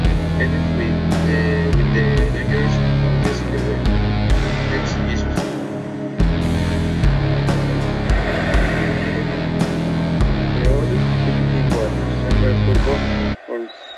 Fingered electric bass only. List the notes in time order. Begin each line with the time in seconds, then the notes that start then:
Already playing: E1
1.73 C#1
2.18 B1
2.47 C#1
3.22 B1
3.86 G#1
4.30 C#1
4.91 C#1
6.20 E1
7.04 C#1
8.10 E1
10.21 C#1
10.65 B1
10.94 C#1
11.68 B1
12.31 G#1
12.75 C#1